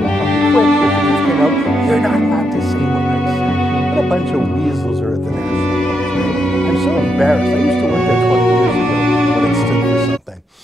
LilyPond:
<<
  \new Staff \with { instrumentName = "Violin" } { \time 3/4 \key fis \phrygian \tempo 4 = 71 g'8 a'8 g'8 e'8 d'4 | fis'2~ fis'8 r8 | b'2 d''4 | cis''8 ais'8 fis'4 ais'8 cis''8 | }
  \new Staff \with { instrumentName = "Cello" } { \time 3/4 \key fis \phrygian d'4. cis'8 b8 a8 | b2 r4 | d'4 cis'4 b4 | fis'4 d'4 cis'4 | }
  \new Staff \with { instrumentName = "Grand piano" } { \clef bass \time 3/4 \key fis \phrygian g,16 d16 d'16 b16 g,16 d16 d'16 b16 g,16 d16 d'16 b16 | fis,16 cis16 fis'16 cis'16 fis,16 cis16 fis'16 cis'16 fis,16 cis16 fis'16 cis'16 | b,,16 fis,16 fis'16 b16 b,,16 fis,16 fis'16 b16 b,,16 fis,16 fis'16 b16 | ais,,16 ais,16 fis'16 cis'16 ais,,16 ais,16 fis'16 cis'16 ais,,16 ais,16 fis'16 cis'16 | }
>>